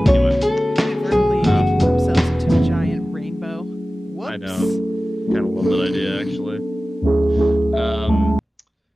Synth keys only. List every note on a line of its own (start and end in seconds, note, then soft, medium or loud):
0.04 1.31 D3 medium
0.04 1.32 A3 medium
0.04 1.33 B3 medium
0.04 1.33 C#4 medium
0.09 1.34 F#4 medium
1.42 1.76 E3 medium
1.42 1.76 A3 medium
1.42 1.77 B3 medium
1.42 1.77 C#4 medium
1.47 1.78 G#4 medium
1.78 2.42 E3 medium
1.78 2.43 A3 medium
1.78 2.44 B3 medium
1.78 2.44 C#4 medium
1.83 2.45 B4 medium
2.47 2.80 E3 medium
2.47 2.81 A3 medium
2.47 2.81 B3 medium
2.47 2.82 C#4 medium
2.52 2.83 E4 medium
2.83 4.10 F#3 medium
2.83 4.11 A3 medium
2.83 4.11 C#4 medium
2.87 4.13 G#4 medium
4.57 5.22 F#3 medium
4.57 5.22 A3 medium
4.57 5.23 C#4 medium
4.57 5.23 E4 medium
4.62 5.24 A4 medium
5.27 5.60 F#3 medium
5.27 5.60 A3 medium
5.27 5.61 C#4 medium
5.27 5.62 E4 medium
5.32 5.62 F#4 medium
5.61 6.89 F#3 medium
5.61 6.89 B3 medium
5.61 6.90 C#4 medium
5.61 6.91 D4 medium
5.66 6.91 A4 medium
7.02 7.34 D2 medium
7.02 7.35 F#3 medium
7.02 7.35 A3 medium
7.02 7.36 C#4 medium
7.02 7.36 E4 medium
7.07 7.37 G#4 medium
7.35 8.00 D2 medium
7.35 8.01 F#3 medium
7.35 8.01 A3 medium
7.35 8.02 C#4 medium
7.35 8.02 E4 medium
7.40 8.03 G#4 medium
7.73 8.06 E5 medium
8.07 8.39 D2 medium
8.07 8.39 F#3 medium
8.07 8.39 A3 medium
8.07 8.39 C#4 medium
8.07 8.39 E4 medium
8.07 8.39 A5 medium
8.12 8.39 G#3 medium